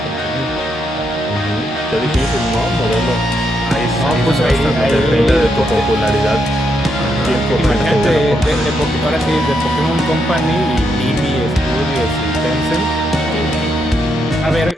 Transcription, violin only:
2.55 2.91 F5 medium
2.95 3.74 A#5 loud
3.73 4.13 G#5 loud
4.12 4.53 F#5 loud
4.51 5.09 F5 loud
5.30 6.90 G#5 loud
6.88 7.65 F5 loud
7.67 8.20 G#5 medium
8.82 9.18 F#5 medium
9.22 10.01 B5 loud
9.99 10.39 A#5 loud
10.38 10.79 G#5 loud
10.77 11.36 F#5 medium
11.97 12.37 F5 medium
12.36 13.14 A#5 loud
13.14 14.27 F#5 medium

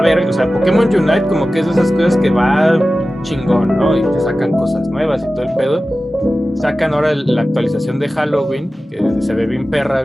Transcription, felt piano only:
0.06 0.35 C#5 medium
0.40 0.60 B4 medium
0.62 0.72 C#5 medium
0.74 1.04 B4 medium
1.08 1.38 D5 medium
1.77 2.07 B4 loud
2.12 2.42 B4 medium
2.80 2.99 C#5 medium
4.53 5.21 E5 medium
5.22 5.41 D#5 medium
5.44 5.54 E5 medium
5.56 5.90 C#5 medium
5.91 6.10 B4 medium
6.13 6.23 C#5 medium
6.25 6.55 B4 medium
6.59 6.90 D#5 medium
7.29 7.59 B4 medium
7.63 7.93 B4 medium
8.32 8.51 C#5 medium

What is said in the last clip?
ver, o sea, Pokémon Unite como que es de esas cosas que va chingón, ¿no? Y te sacan cosas nuevas y todo el pedo. Sacan ahora la actualización de Halloween, que se ve bien perra,